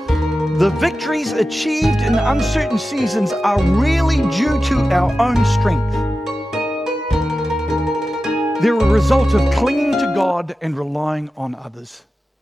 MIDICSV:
0, 0, Header, 1, 4, 480
1, 0, Start_track
1, 0, Tempo, 578592
1, 79, Time_signature, 3, 2, 24, 8
1, 2478, Tempo, 589391
1, 5358, Tempo, 567644
1, 8561, End_track
2, 0, Start_track
2, 0, Title_t, "Mandolin"
2, 0, Program_c, 0, 25
2, 69, Note_on_c, 0, 70, 64
2, 114, Note_off_c, 0, 70, 0
2, 124, Note_on_c, 0, 70, 50
2, 171, Note_off_c, 0, 70, 0
2, 181, Note_on_c, 0, 70, 54
2, 253, Note_off_c, 0, 70, 0
2, 263, Note_on_c, 0, 70, 46
2, 319, Note_off_c, 0, 70, 0
2, 329, Note_on_c, 0, 70, 45
2, 379, Note_off_c, 0, 70, 0
2, 389, Note_on_c, 0, 70, 42
2, 444, Note_off_c, 0, 70, 0
2, 454, Note_on_c, 0, 70, 40
2, 510, Note_off_c, 0, 70, 0
2, 519, Note_on_c, 0, 70, 33
2, 564, Note_off_c, 0, 70, 0
2, 574, Note_on_c, 0, 70, 44
2, 618, Note_off_c, 0, 70, 0
2, 628, Note_on_c, 0, 70, 41
2, 691, Note_off_c, 0, 70, 0
2, 701, Note_on_c, 0, 70, 39
2, 767, Note_off_c, 0, 70, 0
2, 783, Note_on_c, 0, 70, 38
2, 828, Note_off_c, 0, 70, 0
2, 838, Note_on_c, 0, 70, 44
2, 887, Note_off_c, 0, 70, 0
2, 896, Note_on_c, 0, 70, 40
2, 951, Note_off_c, 0, 70, 0
2, 1524, Note_on_c, 0, 68, 90
2, 1719, Note_off_c, 0, 68, 0
2, 1719, Note_on_c, 0, 78, 70
2, 1766, Note_off_c, 0, 78, 0
2, 1770, Note_on_c, 0, 76, 77
2, 1979, Note_off_c, 0, 76, 0
2, 1984, Note_on_c, 0, 75, 85
2, 2239, Note_off_c, 0, 75, 0
2, 2242, Note_on_c, 0, 73, 64
2, 2458, Note_off_c, 0, 73, 0
2, 2467, Note_on_c, 0, 72, 76
2, 2728, Note_off_c, 0, 72, 0
2, 2731, Note_on_c, 0, 75, 71
2, 2940, Note_off_c, 0, 75, 0
2, 2963, Note_on_c, 0, 73, 79
2, 3017, Note_off_c, 0, 73, 0
2, 3027, Note_on_c, 0, 73, 55
2, 3082, Note_off_c, 0, 73, 0
2, 3092, Note_on_c, 0, 73, 60
2, 3135, Note_off_c, 0, 73, 0
2, 3145, Note_on_c, 0, 73, 47
2, 3203, Note_off_c, 0, 73, 0
2, 3213, Note_on_c, 0, 73, 49
2, 3269, Note_off_c, 0, 73, 0
2, 3288, Note_on_c, 0, 73, 46
2, 3337, Note_off_c, 0, 73, 0
2, 3350, Note_on_c, 0, 73, 48
2, 3397, Note_off_c, 0, 73, 0
2, 3421, Note_on_c, 0, 73, 39
2, 3464, Note_off_c, 0, 73, 0
2, 3492, Note_on_c, 0, 73, 52
2, 3535, Note_off_c, 0, 73, 0
2, 3560, Note_on_c, 0, 73, 44
2, 3603, Note_off_c, 0, 73, 0
2, 3612, Note_on_c, 0, 73, 45
2, 3661, Note_off_c, 0, 73, 0
2, 3675, Note_on_c, 0, 73, 37
2, 3712, Note_off_c, 0, 73, 0
2, 3722, Note_on_c, 0, 73, 48
2, 3774, Note_off_c, 0, 73, 0
2, 3796, Note_on_c, 0, 73, 46
2, 3841, Note_off_c, 0, 73, 0
2, 3858, Note_on_c, 0, 73, 56
2, 3899, Note_off_c, 0, 73, 0
2, 3909, Note_on_c, 0, 73, 50
2, 3962, Note_off_c, 0, 73, 0
2, 3992, Note_on_c, 0, 73, 53
2, 4034, Note_off_c, 0, 73, 0
2, 4044, Note_on_c, 0, 73, 51
2, 4098, Note_off_c, 0, 73, 0
2, 4190, Note_on_c, 0, 68, 46
2, 4408, Note_on_c, 0, 70, 88
2, 4416, Note_off_c, 0, 68, 0
2, 5106, Note_off_c, 0, 70, 0
2, 5147, Note_on_c, 0, 73, 68
2, 5361, Note_off_c, 0, 73, 0
2, 5364, Note_on_c, 0, 75, 81
2, 5603, Note_off_c, 0, 75, 0
2, 5646, Note_on_c, 0, 71, 75
2, 5866, Note_off_c, 0, 71, 0
2, 5869, Note_on_c, 0, 70, 90
2, 5921, Note_off_c, 0, 70, 0
2, 5944, Note_on_c, 0, 70, 67
2, 5992, Note_off_c, 0, 70, 0
2, 6012, Note_on_c, 0, 70, 73
2, 6059, Note_off_c, 0, 70, 0
2, 6085, Note_on_c, 0, 70, 61
2, 6128, Note_off_c, 0, 70, 0
2, 6138, Note_on_c, 0, 70, 61
2, 6172, Note_off_c, 0, 70, 0
2, 6183, Note_on_c, 0, 70, 61
2, 6232, Note_off_c, 0, 70, 0
2, 6261, Note_on_c, 0, 70, 61
2, 6301, Note_off_c, 0, 70, 0
2, 6352, Note_on_c, 0, 70, 78
2, 6409, Note_off_c, 0, 70, 0
2, 6420, Note_on_c, 0, 70, 54
2, 6476, Note_off_c, 0, 70, 0
2, 6495, Note_on_c, 0, 70, 53
2, 6546, Note_off_c, 0, 70, 0
2, 6561, Note_on_c, 0, 70, 52
2, 6612, Note_off_c, 0, 70, 0
2, 6621, Note_on_c, 0, 70, 71
2, 6656, Note_off_c, 0, 70, 0
2, 6666, Note_on_c, 0, 70, 56
2, 6708, Note_off_c, 0, 70, 0
2, 6719, Note_on_c, 0, 70, 65
2, 6775, Note_off_c, 0, 70, 0
2, 6810, Note_on_c, 0, 68, 89
2, 7048, Note_off_c, 0, 68, 0
2, 7073, Note_on_c, 0, 70, 66
2, 7277, Note_off_c, 0, 70, 0
2, 7283, Note_on_c, 0, 73, 88
2, 7347, Note_off_c, 0, 73, 0
2, 7365, Note_on_c, 0, 73, 65
2, 7421, Note_off_c, 0, 73, 0
2, 7430, Note_on_c, 0, 73, 68
2, 7479, Note_off_c, 0, 73, 0
2, 7490, Note_on_c, 0, 73, 64
2, 7545, Note_off_c, 0, 73, 0
2, 7555, Note_on_c, 0, 73, 63
2, 7603, Note_off_c, 0, 73, 0
2, 7613, Note_on_c, 0, 73, 63
2, 7647, Note_off_c, 0, 73, 0
2, 7657, Note_on_c, 0, 73, 63
2, 7712, Note_off_c, 0, 73, 0
2, 7722, Note_on_c, 0, 73, 58
2, 7766, Note_off_c, 0, 73, 0
2, 7776, Note_on_c, 0, 73, 77
2, 7832, Note_off_c, 0, 73, 0
2, 7842, Note_on_c, 0, 73, 64
2, 7907, Note_off_c, 0, 73, 0
2, 8015, Note_on_c, 0, 75, 85
2, 8236, Note_on_c, 0, 77, 95
2, 8246, Note_off_c, 0, 75, 0
2, 8561, Note_off_c, 0, 77, 0
2, 8561, End_track
3, 0, Start_track
3, 0, Title_t, "Nylon-string guitar"
3, 0, Program_c, 1, 24
3, 72, Note_on_c, 1, 51, 68
3, 541, Note_off_c, 1, 51, 0
3, 573, Note_on_c, 1, 58, 38
3, 578, Note_on_c, 1, 63, 39
3, 578, Note_on_c, 1, 67, 47
3, 950, Note_off_c, 1, 58, 0
3, 952, Note_off_c, 1, 67, 0
3, 954, Note_off_c, 1, 63, 0
3, 1042, Note_on_c, 1, 58, 44
3, 1046, Note_on_c, 1, 63, 45
3, 1047, Note_on_c, 1, 67, 47
3, 1424, Note_off_c, 1, 58, 0
3, 1426, Note_off_c, 1, 63, 0
3, 1427, Note_off_c, 1, 67, 0
3, 1522, Note_on_c, 1, 56, 66
3, 1984, Note_off_c, 1, 56, 0
3, 2002, Note_on_c, 1, 66, 37
3, 2005, Note_on_c, 1, 68, 38
3, 2011, Note_on_c, 1, 72, 49
3, 2386, Note_off_c, 1, 68, 0
3, 2387, Note_off_c, 1, 66, 0
3, 2391, Note_off_c, 1, 72, 0
3, 2484, Note_on_c, 1, 66, 46
3, 2491, Note_on_c, 1, 68, 41
3, 2496, Note_on_c, 1, 72, 47
3, 2863, Note_off_c, 1, 66, 0
3, 2867, Note_off_c, 1, 68, 0
3, 2871, Note_off_c, 1, 72, 0
3, 2980, Note_on_c, 1, 49, 59
3, 3431, Note_off_c, 1, 49, 0
3, 3442, Note_on_c, 1, 61, 43
3, 3447, Note_on_c, 1, 68, 44
3, 3448, Note_on_c, 1, 64, 36
3, 3825, Note_off_c, 1, 61, 0
3, 3828, Note_off_c, 1, 64, 0
3, 3828, Note_off_c, 1, 68, 0
3, 3921, Note_on_c, 1, 61, 37
3, 3925, Note_on_c, 1, 64, 38
3, 3925, Note_on_c, 1, 68, 40
3, 4308, Note_off_c, 1, 61, 0
3, 4309, Note_off_c, 1, 64, 0
3, 4310, Note_off_c, 1, 68, 0
3, 4413, Note_on_c, 1, 56, 62
3, 4873, Note_off_c, 1, 56, 0
3, 4875, Note_on_c, 1, 63, 44
3, 4877, Note_on_c, 1, 68, 44
3, 4881, Note_on_c, 1, 70, 43
3, 5259, Note_off_c, 1, 63, 0
3, 5259, Note_off_c, 1, 68, 0
3, 5262, Note_off_c, 1, 70, 0
3, 5358, Note_on_c, 1, 63, 42
3, 5363, Note_on_c, 1, 68, 37
3, 5366, Note_on_c, 1, 70, 50
3, 5749, Note_off_c, 1, 63, 0
3, 5752, Note_off_c, 1, 68, 0
3, 5752, Note_off_c, 1, 70, 0
3, 5849, Note_on_c, 1, 51, 66
3, 6316, Note_off_c, 1, 51, 0
3, 6335, Note_on_c, 1, 63, 51
3, 6339, Note_on_c, 1, 68, 43
3, 6340, Note_on_c, 1, 70, 49
3, 6718, Note_off_c, 1, 63, 0
3, 6720, Note_off_c, 1, 70, 0
3, 6721, Note_off_c, 1, 68, 0
3, 6814, Note_on_c, 1, 63, 49
3, 6816, Note_on_c, 1, 68, 38
3, 6819, Note_on_c, 1, 70, 55
3, 7195, Note_off_c, 1, 68, 0
3, 7197, Note_off_c, 1, 63, 0
3, 7199, Note_off_c, 1, 70, 0
3, 7285, Note_on_c, 1, 49, 74
3, 7748, Note_off_c, 1, 49, 0
3, 7757, Note_on_c, 1, 61, 44
3, 7761, Note_on_c, 1, 65, 45
3, 7766, Note_on_c, 1, 68, 54
3, 8140, Note_off_c, 1, 61, 0
3, 8143, Note_off_c, 1, 65, 0
3, 8145, Note_off_c, 1, 68, 0
3, 8231, Note_on_c, 1, 61, 49
3, 8232, Note_on_c, 1, 65, 45
3, 8235, Note_on_c, 1, 68, 56
3, 8561, Note_off_c, 1, 61, 0
3, 8561, Note_off_c, 1, 65, 0
3, 8561, Note_off_c, 1, 68, 0
3, 8561, End_track
4, 0, Start_track
4, 0, Title_t, "Upright bass"
4, 0, Program_c, 2, 32
4, 74, Note_on_c, 2, 39, 82
4, 698, Note_off_c, 2, 39, 0
4, 1508, Note_on_c, 2, 32, 94
4, 2136, Note_off_c, 2, 32, 0
4, 2947, Note_on_c, 2, 37, 83
4, 3426, Note_off_c, 2, 37, 0
4, 3683, Note_on_c, 2, 37, 56
4, 3890, Note_off_c, 2, 37, 0
4, 3911, Note_on_c, 2, 36, 64
4, 4146, Note_off_c, 2, 36, 0
4, 4166, Note_on_c, 2, 32, 62
4, 4374, Note_off_c, 2, 32, 0
4, 4397, Note_on_c, 2, 32, 76
4, 5020, Note_off_c, 2, 32, 0
4, 5854, Note_on_c, 2, 39, 80
4, 6478, Note_off_c, 2, 39, 0
4, 7297, Note_on_c, 2, 37, 76
4, 7912, Note_off_c, 2, 37, 0
4, 8561, End_track
0, 0, End_of_file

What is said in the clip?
The victories achieved in uncertain seasons are really due to our own strength. They're a result of clinging to God and relying on others